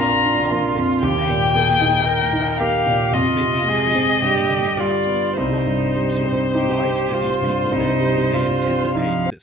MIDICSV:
0, 0, Header, 1, 4, 480
1, 0, Start_track
1, 0, Key_signature, -3, "minor"
1, 0, Tempo, 1047120
1, 471, Time_signature, 4, 2, 24, 8
1, 948, Tempo, 1075269
1, 1908, Tempo, 1167315
1, 3348, Tempo, 1247401
1, 3957, End_track
2, 0, Start_track
2, 0, Title_t, "Violin"
2, 0, Program_c, 0, 40
2, 0, Note_on_c, 0, 82, 68
2, 233, Note_off_c, 0, 82, 0
2, 466, Note_on_c, 0, 79, 85
2, 1164, Note_off_c, 0, 79, 0
2, 1188, Note_on_c, 0, 77, 77
2, 1425, Note_on_c, 0, 75, 69
2, 1432, Note_off_c, 0, 77, 0
2, 2146, Note_on_c, 0, 74, 56
2, 2153, Note_off_c, 0, 75, 0
2, 2382, Note_off_c, 0, 74, 0
2, 2386, Note_on_c, 0, 72, 65
2, 3818, Note_off_c, 0, 72, 0
2, 3827, Note_on_c, 0, 77, 65
2, 3957, Note_off_c, 0, 77, 0
2, 3957, End_track
3, 0, Start_track
3, 0, Title_t, "Cello"
3, 0, Program_c, 1, 42
3, 0, Note_on_c, 1, 65, 57
3, 475, Note_on_c, 1, 67, 57
3, 482, Note_off_c, 1, 65, 0
3, 716, Note_on_c, 1, 68, 52
3, 722, Note_off_c, 1, 67, 0
3, 948, Note_off_c, 1, 68, 0
3, 950, Note_on_c, 1, 70, 51
3, 1186, Note_on_c, 1, 67, 46
3, 1192, Note_off_c, 1, 70, 0
3, 1422, Note_on_c, 1, 65, 49
3, 1429, Note_off_c, 1, 67, 0
3, 1671, Note_on_c, 1, 68, 48
3, 1678, Note_off_c, 1, 65, 0
3, 1912, Note_off_c, 1, 68, 0
3, 1915, Note_on_c, 1, 67, 49
3, 2144, Note_on_c, 1, 65, 42
3, 2150, Note_off_c, 1, 67, 0
3, 2386, Note_on_c, 1, 63, 46
3, 2393, Note_off_c, 1, 65, 0
3, 2820, Note_off_c, 1, 63, 0
3, 2869, Note_on_c, 1, 67, 49
3, 3111, Note_on_c, 1, 65, 48
3, 3117, Note_off_c, 1, 67, 0
3, 3352, Note_on_c, 1, 63, 51
3, 3357, Note_off_c, 1, 65, 0
3, 3587, Note_on_c, 1, 65, 52
3, 3593, Note_off_c, 1, 63, 0
3, 3829, Note_off_c, 1, 65, 0
3, 3831, Note_on_c, 1, 53, 60
3, 3957, Note_off_c, 1, 53, 0
3, 3957, End_track
4, 0, Start_track
4, 0, Title_t, "Grand piano"
4, 0, Program_c, 2, 0
4, 0, Control_c, 2, 64, 127
4, 0, Note_on_c, 2, 34, 48
4, 0, Note_on_c, 2, 41, 39
4, 0, Note_on_c, 2, 58, 37
4, 0, Note_on_c, 2, 62, 43
4, 0, Note_on_c, 2, 70, 43
4, 63, Note_off_c, 2, 62, 0
4, 108, Note_on_c, 2, 62, 40
4, 183, Note_off_c, 2, 70, 0
4, 234, Note_off_c, 2, 58, 0
4, 234, Note_on_c, 2, 58, 42
4, 303, Note_off_c, 2, 62, 0
4, 350, Note_off_c, 2, 41, 0
4, 350, Note_on_c, 2, 41, 38
4, 425, Note_off_c, 2, 58, 0
4, 454, Note_off_c, 2, 34, 0
4, 470, Note_off_c, 2, 41, 0
4, 470, Note_on_c, 2, 39, 50
4, 479, Control_c, 2, 64, 0
4, 546, Control_c, 2, 64, 127
4, 588, Note_on_c, 2, 46, 39
4, 708, Note_on_c, 2, 58, 37
4, 779, Note_off_c, 2, 46, 0
4, 828, Note_on_c, 2, 63, 37
4, 899, Note_off_c, 2, 58, 0
4, 946, Note_on_c, 2, 70, 36
4, 1019, Note_off_c, 2, 63, 0
4, 1063, Note_on_c, 2, 63, 37
4, 1136, Note_off_c, 2, 70, 0
4, 1186, Note_on_c, 2, 58, 36
4, 1254, Note_off_c, 2, 63, 0
4, 1303, Note_on_c, 2, 46, 38
4, 1376, Note_off_c, 2, 58, 0
4, 1404, Note_off_c, 2, 39, 0
4, 1419, Note_on_c, 2, 41, 47
4, 1423, Note_off_c, 2, 46, 0
4, 1430, Control_c, 2, 64, 0
4, 1514, Control_c, 2, 64, 127
4, 1541, Note_on_c, 2, 48, 33
4, 1663, Note_on_c, 2, 56, 38
4, 1736, Note_off_c, 2, 48, 0
4, 1788, Note_on_c, 2, 60, 38
4, 1859, Note_off_c, 2, 56, 0
4, 1892, Note_off_c, 2, 41, 0
4, 1909, Note_off_c, 2, 60, 0
4, 1909, Note_on_c, 2, 43, 38
4, 1915, Control_c, 2, 64, 0
4, 1986, Control_c, 2, 64, 127
4, 2023, Note_on_c, 2, 50, 35
4, 2141, Note_on_c, 2, 55, 39
4, 2210, Note_off_c, 2, 50, 0
4, 2258, Note_on_c, 2, 59, 31
4, 2330, Note_off_c, 2, 55, 0
4, 2364, Note_off_c, 2, 43, 0
4, 2379, Note_off_c, 2, 59, 0
4, 2382, Note_on_c, 2, 36, 46
4, 2387, Control_c, 2, 64, 0
4, 2459, Control_c, 2, 64, 127
4, 2500, Note_on_c, 2, 43, 31
4, 2621, Note_on_c, 2, 55, 30
4, 2694, Note_off_c, 2, 43, 0
4, 2747, Note_on_c, 2, 60, 36
4, 2815, Note_off_c, 2, 55, 0
4, 2864, Note_on_c, 2, 63, 35
4, 2939, Note_off_c, 2, 60, 0
4, 2987, Note_on_c, 2, 60, 31
4, 3057, Note_off_c, 2, 63, 0
4, 3105, Note_on_c, 2, 55, 31
4, 3178, Note_off_c, 2, 60, 0
4, 3222, Note_on_c, 2, 43, 35
4, 3299, Note_off_c, 2, 55, 0
4, 3333, Note_off_c, 2, 36, 0
4, 3346, Note_on_c, 2, 36, 38
4, 3415, Note_off_c, 2, 43, 0
4, 3458, Note_on_c, 2, 55, 32
4, 3583, Note_on_c, 2, 43, 31
4, 3657, Note_off_c, 2, 55, 0
4, 3703, Note_on_c, 2, 60, 34
4, 3780, Note_off_c, 2, 43, 0
4, 3821, Note_on_c, 2, 63, 33
4, 3898, Note_off_c, 2, 60, 0
4, 3940, Note_on_c, 2, 60, 36
4, 3957, Note_off_c, 2, 36, 0
4, 3957, Note_off_c, 2, 60, 0
4, 3957, Note_off_c, 2, 63, 0
4, 3957, End_track
0, 0, End_of_file